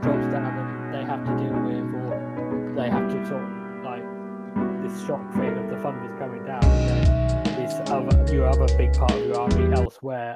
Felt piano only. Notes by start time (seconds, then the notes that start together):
0.02 B2 G#3 C#4 D#4
0.07 E4
0.14 F#4
1.25 B2 G#3 C#4 D#4
1.30 F#4
1.51 B2 G#3 C#4 D#4
1.56 F#4
2.11 C#5
2.37 D#4 B4
2.51 B3 G#4
2.78 A#3 F#4
2.91 G3 B3 E4
2.96 G4
4.56 G3 B3 E4
4.61 F#4
5.35 G3 B3 E4
5.40 A4
5.47 A#4
6.62 G#3 C#4 D4
6.67 F#4
6.71 D#3
7.84 G#3 C#4 D#4
7.89 F#4
9.47 G3 B3 E4
9.52 F#4
9.58 G4